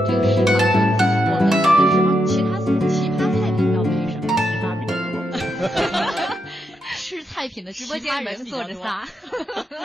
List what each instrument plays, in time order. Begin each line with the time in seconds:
Already playing: nylon-string guitar G#2, mandolin E5
0.08 nylon-string guitar F#3 B3 E4
0.23 nylon-string guitar G#2
0.37 nylon-string guitar F#3 B3 E4
0.47 nylon-string guitar F#3 B3 E4, mandolin F#5
0.59 mandolin A5
0.74 nylon-string guitar A2 G3 C#4 E4
0.99 nylon-string guitar G3 C#4 E4, mandolin F#5
1.26 nylon-string guitar E3
1.40 nylon-string guitar G3 C#4 E4
1.51 mandolin E5
1.64 mandolin D5
1.77 nylon-string guitar D3 F#3 A3 C#4
1.91 nylon-string guitar F#3 A3
2.29 nylon-string guitar A2 F#3 A3 C#4
2.66 nylon-string guitar F#3 A3 C#4
2.81 nylon-string guitar D3 F#3 A3
3.18 nylon-string guitar F#3 A3 C#4
3.33 nylon-string guitar A2
3.58 nylon-string guitar F#3 A3 C#4
3.84 nylon-string guitar D3 F3 A3 D4
4.22 nylon-string guitar F3 A3 D4
4.29 mandolin A#5
4.36 nylon-string guitar A2, mandolin A5
4.61 nylon-string guitar F3 A3 D4
4.87 nylon-string guitar F3 C4 E4 A4, mandolin F5
5.13 nylon-string guitar C4 E4 A4
5.40 nylon-string guitar C3 C4 E4 A4, mandolin G5
5.77 nylon-string guitar D4 F4 A#4, mandolin F5
5.91 nylon-string guitar G3
6.17 mandolin G5
6.28 nylon-string guitar D4 F4 A#4
6.43 nylon-string guitar D3
6.68 nylon-string guitar D4 F4 A#4
6.81 mandolin C6
6.95 nylon-string guitar C3 G3 D4 E4
7.20 nylon-string guitar G3 D4 E4
7.47 nylon-string guitar G3 D4 E4
7.84 nylon-string guitar G3 D4 E4